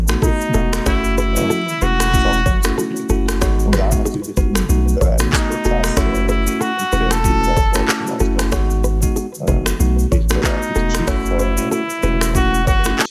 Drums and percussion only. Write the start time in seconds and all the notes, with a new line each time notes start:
0.08 finger snap, cross-stick, shaker
0.22 kick, shaker
0.41 shaker
0.54 shaker
0.73 finger snap, cross-stick, shaker
0.86 finger snap, kick, cross-stick, shaker
1.04 shaker
1.18 shaker
1.36 shaker
1.51 shaker
1.69 shaker
1.82 shaker
2.00 finger snap, cross-stick, shaker
2.14 kick, shaker
2.33 shaker
2.46 kick, shaker
2.63 finger snap, cross-stick, shaker
2.79 shaker
2.96 shaker
3.09 shaker
3.28 finger snap, cross-stick, shaker
3.41 finger snap, kick, cross-stick, shaker
3.60 shaker
3.73 finger snap, cross-stick, shaker
3.92 kick, shaker
4.06 shaker
4.24 shaker
4.37 kick, shaker
4.55 finger snap, cross-stick, shaker
4.69 shaker
4.88 shaker
5.01 kick, shaker
5.18 finger snap, cross-stick, shaker
5.33 kick, clap, shaker
5.51 shaker
5.64 shaker
5.84 finger snap, cross-stick, shaker
5.97 finger snap, kick, cross-stick, shaker
6.15 shaker
6.29 shaker
6.47 shaker
6.61 shaker
6.79 shaker
6.92 shaker
7.11 finger snap, cross-stick, shaker
7.24 kick, shaker
7.44 shaker
7.57 kick, shaker
7.74 finger snap, cross-stick, shaker
7.88 clap, shaker
8.07 shaker
8.20 shaker
8.39 finger snap, cross-stick, shaker
8.52 finger snap, kick, cross-stick, shaker
8.70 shaker
8.84 shaker
9.02 kick, shaker
9.16 shaker
9.34 shaker
9.47 kick, shaker
9.66 finger snap, cross-stick, shaker
9.80 shaker
9.99 shaker
10.12 kick, shaker
10.29 finger snap, cross-stick, shaker
10.43 kick, clap, shaker
10.62 shaker
10.75 shaker
10.94 finger snap, cross-stick, shaker
11.07 finger snap, kick, cross-stick, shaker
11.26 shaker
11.39 shaker
11.57 shaker
11.72 shaker
11.90 shaker
12.03 shaker
12.21 finger snap, cross-stick, shaker
12.35 kick, shaker
12.54 shaker
12.67 kick, shaker
12.84 finger snap, cross-stick, shaker
12.99 clap, shaker